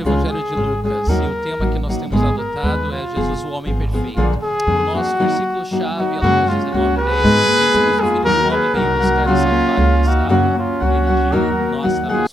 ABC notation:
X:1
M:2/4
L:1/8
Q:1/4=117
K:Ebm
V:1 name="Trumpet"
F A2 A | B3 z | A B c F- | F2 z2 |
F A2 G- | G2 z G | [K:F#] F E F B- | B3 G |
A B A2 | E3 F | F E F2 | A2 z G |]
V:2 name="Trumpet"
z4 | z4 | z4 | z4 |
z4 | z3 E | [K:F#] C C C G- | G3 E |
F G F2 | C3 D | C C C2 | F2 z E |]
V:3 name="Harp"
z4 | z4 | z4 | z4 |
z4 | z4 | [K:F#] F, G, F F | G, A, G G |
F, A, f f | F, A, e e | F, A, f f | F, A, f f |]
V:4 name="Nylon-string guitar"
[D,A,DFA] z [A,DFA] [A,DFA] | [E,G,B,EG] z [G,B,EG] [G,B,EG] | [A,,E,A,CEA] z [A,CEA] z | [F,CFA] z [F,CFA] [F,CFA] |
[B,,=D,F,B,=DA] z [F,B,DA] [F,B,DA] | [E,G,B,EG] z [G,B,EG] [G,B,EG] | [K:F#] [F,,C,G,A,CF] z [G,A,CF] z | [G,,D,G,B,DA] z [G,B,DA] [G,B,DA] |
[D,F,A,DF] z [F,A,DF] [F,A,DF] | [C,F,A,CF] z [G,CEG] z | [F,,C,F,A,CF] z [F,A,CF] [F,A,CF] | [D,F,A,DF] z [F,A,DF] [F,A,DF] |]
V:5 name="Upright bass" clef=bass
D,, z A,,,2 | E,, z =A,,,2 | A,,, z E,,2 | F,,, z A,,,2 |
B,,, z F,,2 | z4 | [K:F#] F,,2 C,,2 | G,,2 E,,2 |
D,,2 ^B,,,2 | C,,2 C,,2 | F,,2 C,,2 | D,,2 D,,2 |]